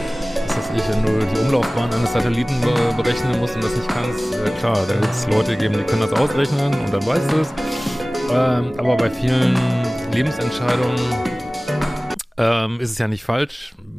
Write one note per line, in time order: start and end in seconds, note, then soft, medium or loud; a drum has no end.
0.00 0.24 F#1 loud
0.00 1.90 E3 medium
0.00 6.69 F#3 medium
0.00 0.31 A3 medium
0.00 6.69 A3 medium
0.00 0.31 C#4 medium
0.00 1.90 C#4 medium
0.00 0.32 E4 medium
0.00 0.32 F#4 medium
0.00 6.69 F#4 medium
0.00 0.38 E5 medium
0.00 impact medium
0.07 muted clean electric guitar stroke soft
0.07 closed hi-hat medium
0.07 shaker medium
0.22 muted clean electric guitar stroke soft
0.22 open hi-hat medium
0.22 tambourine medium
0.22 shaker medium
0.36 0.67 F#2 loud
0.36 0.49 E4 medium
0.36 0.48 A4 medium
0.36 0.48 C#5 medium
0.36 0.51 C#5 medium
0.36 closed hi-hat medium
0.36 shaker medium
0.50 1.06 E5 medium
0.50 kick loud
0.50 clap loud
0.50 tambourine medium
0.50 shaker medium
0.64 0.95 A3 medium
0.64 0.95 C#4 medium
0.64 0.95 E4 medium
0.64 0.95 F#4 medium
0.64 muted clean electric guitar stroke medium
0.64 closed hi-hat medium
0.64 shaker medium
0.78 1.09 F#1 loud
0.78 0.93 E4 medium
0.78 0.92 A4 medium
0.78 0.91 C#5 medium
0.78 open hi-hat medium
0.78 shaker soft
0.92 1.05 E4 medium
0.92 1.05 A4 medium
0.92 1.04 C#5 medium
0.92 closed hi-hat medium
0.92 shaker medium
1.07 1.33 C#5 loud
1.07 muted clean electric guitar stroke medium
1.07 kick loud
1.07 tambourine soft
1.07 shaker medium
1.20 1.51 C#2 medium
1.20 1.44 A3 medium
1.20 1.44 C#4 medium
1.20 1.44 E4 medium
1.20 1.34 E4 medium
1.20 1.44 F#4 medium
1.20 1.35 A4 medium
1.20 1.35 C#5 medium
1.20 closed hi-hat soft
1.20 shaker soft
1.35 1.47 E4 medium
1.35 2.07 A4 loud
1.35 1.47 A4 medium
1.35 1.48 C#5 medium
1.35 open hi-hat medium
1.35 tambourine medium
1.35 shaker soft
1.49 muted clean electric guitar stroke soft
1.49 closed hi-hat medium
1.49 shaker medium
1.63 1.84 F#1 loud
1.63 1.92 A3 medium
1.63 1.92 C#4 medium
1.63 1.92 E4 medium
1.63 1.90 F#4 medium
1.63 muted clean electric guitar stroke soft
1.63 kick loud
1.63 clap loud
1.63 tambourine medium
1.63 shaker medium
1.77 1.91 E4 medium
1.77 1.92 A4 medium
1.77 1.92 C#5 medium
1.77 closed hi-hat medium
1.77 shaker medium
1.91 2.43 D2 loud
1.91 2.48 B3 medium
1.91 6.69 B3 medium
1.91 4.44 D4 medium
1.91 2.48 D4 medium
1.91 2.48 F#4 medium
1.91 2.48 A4 medium
1.91 muted clean electric guitar stroke medium
1.91 open hi-hat medium
1.91 tambourine medium
1.91 shaker medium
2.06 2.64 F#5 loud
2.06 muted clean electric guitar stroke medium
2.06 closed hi-hat medium
2.06 shaker medium
2.20 2.35 D4 medium
2.20 2.34 F#4 loud
2.20 2.33 B4 medium
2.20 kick loud
2.20 tambourine soft
2.20 shaker medium
2.34 muted clean electric guitar stroke soft
2.34 closed hi-hat medium
2.34 shaker medium
2.48 muted clean electric guitar stroke soft
2.48 open hi-hat medium
2.48 tambourine medium
2.48 shaker medium
2.62 2.93 D3 loud
2.62 2.85 B3 medium
2.62 2.85 D4 medium
2.62 2.75 D4 medium
2.62 2.85 F#4 medium
2.62 2.75 F#4 medium
2.62 2.85 A4 medium
2.62 2.74 B4 medium
2.62 2.78 D5 medium
2.62 closed hi-hat medium
2.62 shaker medium
2.76 3.35 F#5 loud
2.76 muted clean electric guitar stroke soft
2.76 kick loud
2.76 clap loud
2.76 tambourine medium
2.76 shaker medium
2.91 muted clean electric guitar stroke soft
2.91 closed hi-hat medium
2.91 shaker medium
3.04 3.35 D2 loud
3.04 3.20 B3 medium
3.04 3.20 D4 medium
3.04 3.20 F#4 medium
3.04 3.19 F#4 medium
3.04 3.20 A4 loud
3.04 3.18 B4 loud
3.04 open hi-hat medium
3.04 tambourine soft
3.04 shaker medium
3.19 3.32 D4 medium
3.19 3.32 F#4 medium
3.19 3.31 B4 medium
3.19 closed hi-hat medium
3.19 shaker medium
3.33 3.48 B3 medium
3.33 3.48 D4 medium
3.33 3.48 F#4 medium
3.33 3.48 B4 medium
3.33 3.63 C#5 loud
3.33 kick loud
3.33 tambourine soft
3.33 shaker medium
3.47 3.78 A1 loud
3.47 3.60 D4 medium
3.47 3.61 F#4 medium
3.47 3.62 B4 medium
3.47 closed hi-hat soft
3.47 shaker soft
3.61 4.07 B3 medium
3.61 4.07 D4 medium
3.61 3.73 D4 medium
3.61 4.07 F#4 medium
3.61 4.32 F#4 medium
3.61 3.74 F#4 medium
3.61 4.07 A4 medium
3.61 3.74 B4 medium
3.61 open hi-hat medium
3.61 tambourine soft
3.61 shaker medium
3.76 muted clean electric guitar stroke soft
3.76 closed hi-hat medium
3.76 shaker medium
3.90 4.30 C#2 medium
3.90 muted clean electric guitar stroke soft
3.90 kick loud
3.90 clap loud
3.90 tambourine medium
3.90 shaker medium
4.04 4.17 D4 medium
4.04 4.17 F#4 medium
4.04 4.18 B4 loud
4.04 closed hi-hat medium
4.04 shaker medium
4.18 muted clean electric guitar stroke medium
4.18 open hi-hat medium
4.18 tambourine medium
4.18 shaker medium
4.32 4.91 D5 loud
4.32 muted clean electric guitar stroke medium
4.32 closed hi-hat medium
4.32 shaker medium
4.46 4.77 B1 loud
4.46 6.71 D3 medium
4.46 4.84 B3 medium
4.46 4.61 D4 medium
4.46 4.84 D4 medium
4.46 4.84 F#4 medium
4.46 4.84 A4 medium
4.46 4.60 A4 loud
4.46 4.59 B4 loud
4.46 kick loud
4.46 tambourine soft
4.46 shaker medium
4.60 muted clean electric guitar stroke soft
4.60 closed hi-hat medium
4.60 shaker medium
4.74 muted clean electric guitar stroke soft
4.74 open hi-hat medium
4.74 tambourine medium
4.74 shaker medium
4.88 5.19 B2 medium
4.88 5.02 D4 medium
4.88 5.01 A4 medium
4.88 5.01 B4 medium
4.88 5.05 B4 medium
4.88 closed hi-hat medium
4.88 shaker medium
5.03 5.62 D5 loud
5.03 kick loud
5.03 clap loud
5.03 tambourine medium
5.03 shaker medium
5.17 5.47 B3 medium
5.17 5.47 D4 medium
5.17 5.47 F#4 medium
5.17 5.47 A4 medium
5.17 muted clean electric guitar stroke soft
5.17 closed hi-hat medium
5.17 shaker medium
5.31 5.62 B1 loud
5.31 5.46 D4 medium
5.31 5.45 A4 medium
5.31 5.44 B4 medium
5.31 open hi-hat medium
5.31 tambourine soft
5.31 shaker medium
5.45 5.58 D4 medium
5.45 5.58 A4 medium
5.45 5.57 B4 medium
5.45 closed hi-hat medium
5.45 shaker medium
5.59 5.88 C#5 loud
5.59 muted clean electric guitar stroke soft
5.59 kick loud
5.59 shaker medium
5.73 6.04 F#2 loud
5.73 5.96 B3 medium
5.73 5.96 D4 medium
5.73 5.86 D4 medium
5.73 5.96 F#4 medium
5.73 5.96 A4 medium
5.73 5.87 A4 medium
5.73 5.88 B4 medium
5.73 closed hi-hat soft
5.73 shaker soft
5.88 6.00 D4 medium
5.88 6.55 A4 loud
5.88 6.00 A4 medium
5.88 6.01 B4 medium
5.88 open hi-hat medium
5.88 tambourine soft
5.88 shaker medium
6.02 muted clean electric guitar stroke soft
6.02 closed hi-hat medium
6.02 shaker medium
6.16 6.57 C2 loud
6.16 6.46 B3 medium
6.16 6.46 D4 medium
6.16 6.46 F#4 medium
6.16 6.47 A4 medium
6.16 muted clean electric guitar stroke soft
6.16 kick loud
6.16 clap loud
6.16 tambourine medium
6.16 shaker medium
6.30 6.43 D4 medium
6.30 6.44 A4 medium
6.30 6.44 B4 medium
6.30 closed hi-hat medium
6.30 shaker medium
6.44 muted clean electric guitar stroke soft
6.44 open hi-hat medium
6.44 tambourine medium
6.44 shaker medium
6.58 7.11 F5 loud
6.58 muted clean electric guitar stroke soft
6.58 closed hi-hat medium
6.58 shaker medium
6.72 7.03 C#2 loud
6.72 8.97 C#3 medium
6.72 6.95 B3 medium
6.72 6.88 C#4 medium
6.72 6.96 C#4 medium
6.72 6.96 F4 medium
6.72 6.87 F4 medium
6.72 6.96 G#4 medium
6.72 6.86 B4 loud
6.72 kick loud
6.72 tambourine soft
6.72 shaker medium
6.87 muted clean electric guitar stroke soft
6.87 closed hi-hat medium
6.87 shaker medium
7.01 muted clean electric guitar stroke soft
7.01 open hi-hat medium
7.01 tambourine medium
7.01 shaker medium
7.15 7.46 C#3 loud
7.15 7.38 B3 medium
7.15 7.38 C#4 medium
7.15 7.28 C#4 medium
7.15 7.38 F4 medium
7.15 7.28 F4 medium
7.15 7.38 G#4 medium
7.15 7.27 B4 medium
7.15 7.55 C#5 loud
7.15 closed hi-hat medium
7.15 shaker medium
7.29 muted clean electric guitar stroke soft
7.29 kick loud
7.29 clap loud
7.29 tambourine medium
7.29 shaker medium
7.43 muted clean electric guitar stroke soft
7.43 closed hi-hat medium
7.43 shaker medium
7.57 7.88 C#2 loud
7.57 7.73 B3 medium
7.57 7.72 C#4 medium
7.57 7.73 C#4 medium
7.57 7.73 F4 medium
7.57 7.71 F4 medium
7.57 7.73 G#4 loud
7.57 7.70 B4 medium
7.57 8.16 F5 loud
7.57 open hi-hat medium
7.57 tambourine soft
7.57 shaker soft
7.71 7.85 C#4 medium
7.71 7.84 F4 medium
7.71 7.84 B4 medium
7.71 closed hi-hat medium
7.71 shaker medium
7.86 8.01 B3 medium
7.86 8.01 C#4 medium
7.86 8.01 F4 medium
7.86 8.01 G#4 medium
7.86 kick loud
7.86 tambourine soft
7.86 shaker medium
8.00 8.31 G#1 loud
8.00 8.13 C#4 medium
8.00 8.14 F4 medium
8.00 8.15 B4 loud
8.00 closed hi-hat soft
8.00 shaker soft
8.14 8.60 B3 medium
8.14 8.26 C#4 medium
8.14 8.60 C#4 medium
8.14 8.60 F4 medium
8.14 8.27 F4 medium
8.14 8.86 G#4 loud
8.14 8.60 B4 medium
8.14 8.27 B4 medium
8.14 open hi-hat medium
8.14 tambourine soft
8.14 shaker medium
8.28 muted clean electric guitar stroke soft
8.28 closed hi-hat medium
8.28 shaker medium
8.43 8.83 F2 loud
8.85 9.43 E5 loud
8.99 9.30 F#2 medium
8.99 9.37 C#4 medium
8.99 9.14 E4 medium
8.99 9.37 E4 medium
8.99 9.37 F#4 medium
8.99 9.37 A4 medium
8.99 9.13 A4 loud
8.99 9.12 C#5 loud
8.99 kick loud
8.99 tambourine soft
8.99 shaker medium
9.13 muted clean electric guitar stroke soft
9.13 closed hi-hat medium
9.13 shaker medium
9.27 muted clean electric guitar stroke soft
9.27 open hi-hat medium
9.27 tambourine medium
9.27 shaker medium
9.41 9.72 F#3 loud
9.41 9.54 E4 medium
9.41 9.54 A4 medium
9.41 9.53 C#5 medium
9.41 9.58 C#5 medium
9.41 closed hi-hat medium
9.41 shaker medium
9.56 10.14 E5 loud
9.56 kick loud
9.56 clap loud
9.56 tambourine medium
9.56 shaker medium
9.69 10.00 C#4 medium
9.69 10.00 E4 medium
9.69 10.00 F#4 medium
9.69 10.00 A4 medium
9.69 muted clean electric guitar stroke soft
9.69 closed hi-hat medium
9.69 shaker medium
9.83 10.15 F#2 loud
9.83 9.98 E4 medium
9.83 9.97 A4 medium
9.83 9.96 C#5 medium
9.83 open hi-hat medium
9.83 shaker soft
9.98 10.11 E4 soft
9.98 10.10 A4 medium
9.98 10.10 C#5 medium
9.98 closed hi-hat medium
9.98 shaker medium
10.12 10.43 C#5 loud
10.12 muted clean electric guitar stroke medium
10.12 kick loud
10.12 shaker medium
10.26 10.57 C#2 loud
10.26 10.49 C#4 medium
10.26 10.49 E4 medium
10.26 10.39 E4 medium
10.26 10.49 F#4 medium
10.26 10.40 A4 medium
10.26 10.50 A4 medium
10.26 10.41 C#5 medium
10.26 closed hi-hat soft
10.26 shaker soft
10.40 10.52 E4 medium
10.40 10.53 A4 medium
10.40 11.11 A4 loud
10.40 10.53 C#5 medium
10.40 open hi-hat medium
10.40 tambourine soft
10.40 shaker medium
10.55 closed hi-hat medium
10.55 shaker medium
10.69 10.89 F#2 loud
10.69 10.97 C#4 medium
10.69 10.97 E4 medium
10.69 10.96 F#4 medium
10.69 10.96 A4 medium
10.69 muted clean electric guitar stroke soft
10.69 kick loud
10.69 clap loud
10.69 tambourine medium
10.69 shaker medium
10.83 10.97 E4 medium
10.83 10.97 A4 medium
10.83 10.98 C#5 medium
10.83 closed hi-hat medium
10.83 shaker medium
10.97 11.48 D2 loud
10.97 11.54 B3 medium
10.97 12.14 B3 medium
10.97 12.14 D4 medium
10.97 11.54 D4 medium
10.97 11.54 F#4 medium
10.97 11.54 A4 medium
10.97 muted clean electric guitar stroke soft
10.97 open hi-hat medium
10.97 tambourine medium
10.97 shaker medium
11.11 11.64 F#5 loud
11.11 muted clean electric guitar stroke medium
11.11 closed hi-hat medium
11.11 shaker medium
11.25 11.41 D4 medium
11.25 11.40 F#4 medium
11.25 11.39 B4 medium
11.25 kick loud
11.25 tambourine soft
11.25 shaker medium
11.40 muted clean electric guitar stroke soft
11.40 closed hi-hat medium
11.40 shaker medium
11.54 muted clean electric guitar stroke soft
11.54 open hi-hat medium
11.54 tambourine medium
11.54 shaker medium
11.68 11.99 D3 loud
11.68 11.91 B3 medium
11.68 11.91 D4 medium
11.68 11.81 D4 medium
11.68 11.91 F#4 medium
11.68 11.80 F#4 medium
11.68 11.91 G#4 medium
11.68 11.80 B4 medium
11.68 11.75 D5 medium
11.68 closed hi-hat medium
11.68 shaker medium
11.82 12.14 F#5 loud
11.82 kick loud
11.82 clap loud
11.82 tambourine medium
11.82 shaker medium
11.96 muted clean electric guitar stroke soft
11.96 closed hi-hat medium
11.96 shaker medium
12.10 12.14 D2 loud
12.10 12.14 B3 medium
12.10 12.14 D4 medium
12.10 12.14 F#4 medium
12.10 12.14 G#4 loud
12.10 open hi-hat medium
12.10 tambourine soft
12.10 shaker soft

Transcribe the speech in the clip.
was weiß ich, wenn du die Umlaufbahn eines Satelliten be berechnen musst und das nicht kannst, äh, klar, da wird es Leute geben, die können das ausrechnen und dann weißt du es. Ähm, aber bei vielen Lebensentscheidungen ähm, ist es ja nicht falsch,